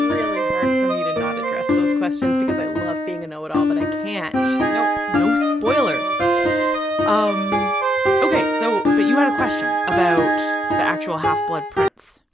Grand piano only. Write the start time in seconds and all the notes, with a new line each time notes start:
0.10 D#4
0.62 C4
1.16 A#3
1.69 D4
2.22 C4
2.48 D#4
2.75 D#4
3.54 D4
3.80 D#4
4.34 C4
4.60 D#4
5.14 D4
5.66 D#4
6.20 F4
6.45 D#4
6.99 D#4
7.52 G#4
8.05 G4
8.32 D#4
8.85 D4
9.38 D#4
9.91 F4
10.17 D#4
10.70 D#4
11.24 G#4
11.77 G4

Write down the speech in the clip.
really hard for me to not address those questions because I love being a know-it-all, but I can't. no, no spoilers. No spoilers. Um, okay, so but you had a question about the actual Half Blood Prince